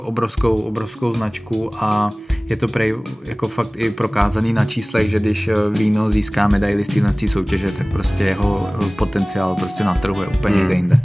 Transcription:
0.37 upright bass F#1, tine electric piano E4, kick, closed hi-hat
0.57 closed hi-hat
0.76 tine electric piano F#4, closed hi-hat
0.95 tine electric piano C#4, closed hi-hat
1.14 upright bass F#1, cross-stick, closed hi-hat
1.33 tine electric piano F#4, closed hi-hat
1.52 tine electric piano E4, closed hi-hat
1.72 closed hi-hat
1.91 tine electric piano F#4, cross-stick, closed hi-hat
2.10 tine electric piano E4, closed hi-hat
2.30 upright bass D2, tine electric piano E4, kick, closed hi-hat
2.49 closed hi-hat
2.68 tine electric piano F#4, closed hi-hat
2.87 tine electric piano D4, closed hi-hat
3.06 cross-stick, closed hi-hat
3.25 upright bass D2, tine electric piano F#4, closed hi-hat
3.44 tine electric piano E4, closed hi-hat
3.63 closed hi-hat
3.83 tine electric piano F#4, cross-stick, closed hi-hat
4.02 tine electric piano E4, closed hi-hat
4.21 upright bass F#2, tine electric piano E4, kick, closed hi-hat
4.41 closed hi-hat
4.60 tine electric piano F#4, closed hi-hat
4.79 tine electric piano C#4, closed hi-hat
4.98 upright bass F#2, snare, closed hi-hat
5.17 tine electric piano F#4, closed hi-hat
5.35 tine electric piano E4, closed hi-hat
5.55 closed hi-hat
5.73 tine electric piano F#4, snare, closed hi-hat
5.92 tine electric piano E4, closed hi-hat
6.12 upright bass D2, tine electric piano E4, kick, closed hi-hat
6.32 snare, closed hi-hat
6.50 tine electric piano F#4, kick, closed hi-hat
6.69 tine electric piano D4, closed hi-hat
6.89 snare, closed hi-hat
7.08 upright bass D2, tine electric piano F#4, kick, closed hi-hat
7.27 tine electric piano E4, kick, closed hi-hat
7.47 upright bass D2, sitar A4, snare, closed hi-hat
7.65 upright bass E2, tine electric piano F#4, snare
7.78 mid tom
7.85 upright bass F#2, tine electric piano E4
7.91 floor tom
8.04 upright bass F#2, grand piano C#3 F#3 B3 E4, tine electric piano C#4, sitar G#4, kick, crash
8.24 closed hi-hat
8.42 upright bass F#2, tine electric piano E4, sitar F#4, kick, closed hi-hat
8.61 tine electric piano C#4, sitar E4, closed hi-hat
8.81 sitar G#4, snare, closed hi-hat
8.99 upright bass F#3, tine electric piano E4, kick, closed hi-hat
9.18 tine electric piano F#4, sitar F#4, closed hi-hat
9.38 closed hi-hat
9.56 tine electric piano E4, snare, closed hi-hat
9.76 tine electric piano C#4, sitar E4, closed hi-hat
9.95 upright bass D2, grand piano D3 F#3 B3 E4, tine electric piano D4, kick, closed hi-hat
10.14 sitar D4, snare, closed hi-hat
10.33 upright bass D2, tine electric piano F#4, kick, closed hi-hat
10.52 tine electric piano D4, closed hi-hat

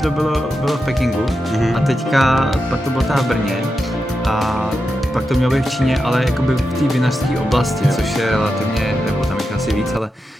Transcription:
0.03 slap bass F1, analog synth lead D#5, kick, closed hi-hat
0.20 closed hi-hat
0.35 grand piano A3 D#4 F4 G4 C5, kick, closed hi-hat
0.50 slap bass F1, snare, closed hi-hat
0.67 analog synth lead D#5, snare
0.81 slap bass F1, closed hi-hat
0.97 slap bass F2, kick, closed hi-hat
1.12 grand piano A3 D#4 F4 G4 C5, closed hi-hat
1.28 slap bass F2, analog synth lead F5, kick, snare
1.45 snare
1.60 slap bass F1
1.73 grand piano A3 D#4 F4 G4 C5, high tom
1.90 mid tom
2.05 grand piano A3 D#4 F4 G4 C5
2.21 slap bass A1, analog synth lead G5, floor tom
2.35 grand piano A3 D#4 F4 G4 C5, floor tom
2.52 slap bass A#1, string section C3 D4 A4, grand piano A#3 D4 F4 A4 C5, analog synth lead F5, kick, crash
2.85 closed hi-hat
2.98 slap bass A#1, grand piano A#3 D4 F4 A4 C5, analog synth lead F5, kick, closed hi-hat
3.02 snare
3.16 snare, closed hi-hat
3.30 slap bass A#1, grand piano A#3 D4 F4 A4 B4, analog synth lead E5, closed hi-hat
3.38 grand piano C5
3.47 slap bass A#2, analog synth lead D5, closed hi-hat
3.63 closed hi-hat
3.78 slap bass A#1, analog synth lead C5, kick, closed hi-hat
3.92 grand piano A#3 D4 F4 A4 C5
4.09 slap bass A#1, closed hi-hat
4.25 kick, closed hi-hat
4.40 slap bass D#2, string section C#3 F#3 F4, snare, closed hi-hat
4.56 slap bass F2
4.70 slap bass A#1, grand piano F#3 C#4 D#4 F4 A#4, analog synth lead C5, closed hi-hat
4.88 slap bass C2, closed hi-hat
5.02 slap bass D2, string section C3 F3 D4, kick, closed hi-hat
5.20 closed hi-hat
5.34 kick, closed hi-hat
5.50 slap bass D2, analog synth lead F5, snare, closed hi-hat
5.65 snare, closed hi-hat
5.80 slap bass D2, grand piano F3 C4 D4 E4 A4
5.96 slap bass D3, analog synth lead E5, kick, closed hi-hat
6.12 closed hi-hat
6.26 slap bass D2, grand piano F3 C4 D4 E4 A4, analog synth lead D5, kick, closed hi-hat
6.57 slap bass F2, kick, closed hi-hat
6.72 grand piano F3 C4 D4 E4 A4, snare, closed hi-hat
6.90 snare, closed hi-hat
7.20 slap bass F1, grand piano F3 C4 D4 E4 A4, analog synth lead G5, closed hi-hat
7.36 closed hi-hat
7.50 slap bass G1, grand piano G3 A#3 C4 F4 A4, string section A#3 F4 A4, analog synth lead F5, kick, closed hi-hat
7.68 closed hi-hat
7.84 closed hi-hat
7.98 slap bass G1, grand piano G3 A#3 C4 F4 A4, analog synth lead F5, kick, snare, closed hi-hat
8.15 snare, closed hi-hat
8.30 slap bass G1, grand piano G3 A#3 C4 F4 A4, analog synth lead E5
8.46 slap bass G2, analog synth lead D5, closed hi-hat
8.61 closed hi-hat
8.77 slap bass G1, analog synth lead C5, kick, closed hi-hat
8.91 grand piano G3 A#3 C4 F4 A4
9.07 slap bass G1, closed hi-hat
9.23 kick, snare, closed hi-hat
9.39 snare, closed hi-hat
9.55 slap bass F1
9.69 slap bass C2, string section D3 E3, grand piano E3 A#3 C4 D4 G4, analog synth lead C5, kick, closed hi-hat
9.86 slap bass A#1, closed hi-hat

